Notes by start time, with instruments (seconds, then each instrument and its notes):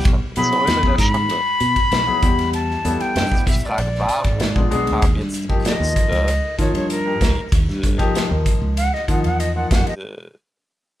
0.05 fingered electric bass B1, kick, ride
0.36 fingered electric bass B2, grand piano F#3 B3 E4 G#4, flute B5, hi-hat pedal, ride
0.52 ride
0.67 fingered electric bass E2, snare, ride
0.83 grand piano F#3 B3 E4 G#4, kick
0.98 fingered electric bass G#2, flute B5, kick, hi-hat pedal, ride
1.14 grand piano E4 G#4, ride
1.29 ride
1.60 fingered electric bass B2, hi-hat pedal, ride
1.76 kick, ride
1.92 fingered electric bass B1, snare, ride
2.07 grand piano F#3 B3 E4 G#4
2.22 fingered electric bass E2, grand piano G3 B3 E4 G4, kick, hi-hat pedal, ride
2.39 snare, ride
2.53 flute A5, ride
2.70 snare
2.85 fingered electric bass E2, grand piano G3 B3 E4 A4, hi-hat pedal, ride
3.00 flute G5, muted fingered electric bass stroke, ride
3.15 fingered electric bass G2, snare, ride
3.31 grand piano G3 B3 E4 G4, kick
3.47 fingered electric bass B1, flute E5, kick, hi-hat pedal, ride
3.62 grand piano E4 F#4, flute D5
3.78 fingered electric bass A#1, ride
3.95 snare
4.09 muted fingered electric bass stroke, hi-hat pedal, ride
4.24 fingered electric bass G#1, kick, ride
4.40 fingered electric bass G#2, snare, ride
4.56 fingered electric bass A#1, grand piano G#3 B3 D4 F4, kick
4.71 fingered electric bass B1, grand piano G#3 B3 D4 G#4, hi-hat pedal, ride
4.87 fingered electric bass D2, ride
5.02 fingered electric bass D#2, kick, hi-hat pedal, ride
5.18 fingered electric bass G2, snare
5.34 hi-hat pedal, ride
5.49 grand piano F3 A#3 D#4 G4, kick
5.64 flute D#5, muted fingered electric bass stroke, snare, hi-hat pedal, ride
5.80 fingered electric bass D#2, grand piano F3 A#3 D#4 F4
5.96 kick, hi-hat pedal, ride
6.12 fingered electric bass C#2, snare, ride
6.28 hi-hat pedal, ride
6.42 grand piano D#4 A#4
6.58 fingered electric bass D#3, grand piano F3 A#3 D#4 F4, flute C#5, kick, snare, hi-hat pedal, ride
6.73 fingered electric bass G2, flute C#5, ride
6.90 flute A#4, hi-hat pedal, ride
7.05 grand piano F3 A#3 D#4 G4
7.20 fingered electric bass C#2, grand piano D#4 G4, kick, snare, hi-hat pedal, ride
7.37 muted fingered electric bass stroke
7.52 fingered electric bass D#2, kick, hi-hat pedal, ride
7.69 fingered electric bass G2, snare
7.83 kick, hi-hat pedal, ride
7.98 grand piano F3 A#3 D#4 G4, kick, ride
8.15 muted fingered electric bass stroke, snare, hi-hat pedal, ride
8.29 fingered electric bass D#2, grand piano F3 A#3 D#4 A#4
8.46 kick, hi-hat pedal, ride
8.62 fingered electric bass C#2
8.77 flute F#5, hi-hat pedal, ride
8.92 grand piano D#4 G4, flute D#5, snare
9.08 fingered electric bass D#3, grand piano F3 A#3 D#4 F4, flute F#5, kick, hi-hat pedal, ride
9.24 fingered electric bass E2, flute F#5, ride
9.40 flute D#5, hi-hat pedal, ride
9.55 grand piano F3 A#3 D#4 F4, flute F#5
9.70 fingered electric bass F2, grand piano F3 A#3 D#4 G4, flute F#5, kick, snare, hi-hat pedal, ride
9.87 flute D#5, muted fingered electric bass stroke, ride